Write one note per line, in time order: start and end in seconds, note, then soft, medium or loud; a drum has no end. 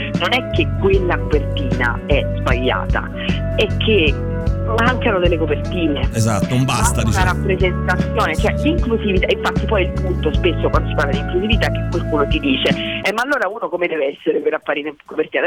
0.00 0.50 A1 medium
0.00 0.94 A2 medium
0.00 0.38 G#3 medium
0.00 0.88 A3 medium
0.00 0.54 C#4 medium
0.00 0.15 E4 medium
0.00 0.89 E4 medium
0.00 0.90 G#4 medium
0.00 0.18 D5 medium
0.00 0.91 E5 medium
0.14 0.77 E4 medium
0.14 0.78 E5 loud
0.14 snare loud
0.14 closed hi-hat medium
0.39 1.03 G#3 medium
0.53 0.85 F#1 medium
0.53 1.03 C#4 medium
0.53 closed hi-hat medium
0.79 0.94 E4 medium
0.91 1.25 G1 loud
0.91 2.51 G2 medium
0.91 4.02 G3 medium
0.91 4.03 D4 medium
0.91 1.71 D4 medium
0.91 4.04 F#4 medium
0.91 kick loud
0.91 closed hi-hat medium
0.96 1.36 B4 loud
0.96 4.05 B4 medium
1.18 1.55 F#3 medium
1.32 1.96 G1 loud
1.32 2.10 B3 medium
1.32 2.14 C#5 loud
1.32 kick medium
1.32 closed hi-hat medium
1.56 1.95 F#3 medium
1.56 snare soft
1.71 2.33 D4 medium
1.71 snare loud
1.71 closed hi-hat medium
1.95 2.74 F#3 medium
2.11 3.25 G1 medium
2.11 2.89 B3 medium
2.11 2.53 D5 loud
2.11 kick medium
2.11 closed hi-hat medium
2.34 2.49 D4 medium
2.51 3.28 D4 medium
2.51 2.77 E5 medium
2.51 kick loud
2.51 closed hi-hat medium
2.74 3.14 F#3 medium
2.74 3.14 C#5 medium
2.90 3.66 B3 medium
2.90 kick medium
2.90 closed hi-hat medium
3.13 3.52 F#3 medium
3.13 3.31 D5 medium
3.29 3.61 F#1 loud
3.29 3.90 D4 medium
3.29 3.92 E5 medium
3.29 snare loud
3.29 closed hi-hat medium
3.52 4.30 F#3 medium
3.68 4.00 F#1 loud
3.68 4.17 B3 medium
3.68 closed hi-hat medium
3.91 4.07 D4 medium
4.05 4.39 F#1 loud
4.05 5.62 F#2 medium
4.05 6.77 A3 medium
4.05 4.85 C#4 medium
4.05 6.78 E4 medium
4.05 6.79 F#4 medium
4.05 4.48 B4 loud
4.05 kick loud
4.05 closed hi-hat medium
4.10 6.79 E5 medium
4.30 4.68 E3 medium
4.46 5.10 F#1 loud
4.46 5.24 A3 medium
4.46 5.28 C#5 loud
4.46 kick medium
4.46 closed hi-hat medium
4.70 5.07 E3 medium
4.85 5.47 C#4 medium
4.85 snare loud
4.85 closed hi-hat medium
5.08 5.87 E3 medium
5.24 6.78 F#1 medium
5.24 6.04 A3 medium
5.24 5.67 D5 loud
5.24 kick medium
5.24 closed hi-hat medium
5.47 5.64 C#4 medium
5.63 7.30 F#2 medium
5.63 6.42 C#4 medium
5.63 5.90 E5 medium
5.63 closed hi-hat loud
5.88 6.26 E3 medium
5.88 6.29 C#5 medium
6.03 6.82 A3 medium
6.03 kick medium
6.03 closed hi-hat medium
6.27 6.65 E3 medium
6.27 6.46 D5 medium
6.42 7.05 C#4 medium
6.42 7.06 E5 loud
6.42 snare loud
6.42 closed hi-hat loud
6.66 7.31 E3 medium
6.81 7.13 C#2 medium
6.81 7.17 A3 medium
6.81 7.61 A3 medium
6.81 7.21 E4 soft
6.81 7.21 F#4 soft
6.81 7.22 C#5 medium
6.81 closed hi-hat medium
7.06 7.21 C#4 medium
7.18 7.53 D2 loud
7.18 8.78 D3 medium
7.18 9.90 A3 medium
7.18 8.00 C#4 medium
7.18 9.91 D4 medium
7.18 9.92 F#4 medium
7.18 7.57 B4 loud
7.18 kick loud
7.18 closed hi-hat medium
7.23 9.93 A4 medium
7.45 7.84 F#3 medium
7.60 8.23 D2 loud
7.60 8.39 A3 medium
7.60 8.40 C#5 loud
7.60 kick loud
7.60 closed hi-hat medium
7.85 8.23 F#3 medium
7.99 8.62 C#4 medium
7.99 snare loud
7.99 closed hi-hat medium
8.24 9.01 F#3 medium
8.38 9.52 D2 medium
8.38 9.17 A3 medium
8.38 8.80 D5 loud
8.38 kick medium
8.38 closed hi-hat medium
8.63 8.79 C#4 medium
8.78 9.56 C#4 medium
8.78 9.56 A4 medium
8.78 kick loud
8.78 closed hi-hat medium
9.02 9.39 F#3 medium
9.17 9.95 A3 medium
9.17 kick medium
9.17 closed hi-hat medium
9.40 9.78 F#3 medium
9.56 9.88 C#2 loud
9.56 10.18 C#4 medium
9.56 10.37 C#5 loud
9.56 snare loud
9.56 closed hi-hat medium
9.79 10.44 F#3 medium
9.94 10.27 C#2 medium
9.94 10.31 A3 medium
9.94 10.61 A3 medium
9.94 10.34 D4 soft
9.94 10.35 F#4 soft
9.94 10.34 G#4 medium
9.94 closed hi-hat medium
10.19 10.35 C#4 medium
10.32 10.66 A1 loud
10.32 11.90 A2 medium
10.32 13.03 A3 medium
10.32 13.03 E4 medium
10.32 11.12 E4 medium
10.32 13.03 G#4 medium
10.32 10.77 E5 loud
10.32 kick loud
10.32 closed hi-hat medium
10.37 13.03 C#5 medium
10.58 10.96 G#3 medium
10.73 11.37 A1 loud
10.73 11.50 C#4 medium
10.73 11.56 F#5 loud
10.73 kick medium
10.73 closed hi-hat medium
10.97 11.36 G#3 medium
10.97 snare soft
11.13 11.74 E4 medium
11.13 snare loud
11.13 closed hi-hat medium
11.37 12.14 G#3 medium
11.52 13.03 A1 medium
11.52 12.29 C#4 medium
11.52 12.71 E5 loud
11.52 kick medium
11.52 closed hi-hat medium
11.75 11.91 E4 medium
11.92 13.03 A2 medium
11.92 12.69 E4 medium
11.92 closed hi-hat loud
12.15 12.53 G#3 medium
12.30 13.03 C#4 medium
12.30 kick medium
12.30 closed hi-hat medium
12.54 12.92 G#3 medium
12.70 13.03 E4 medium
12.70 13.03 E5 loud
12.70 snare loud
12.70 closed hi-hat loud
12.94 13.03 G#3 medium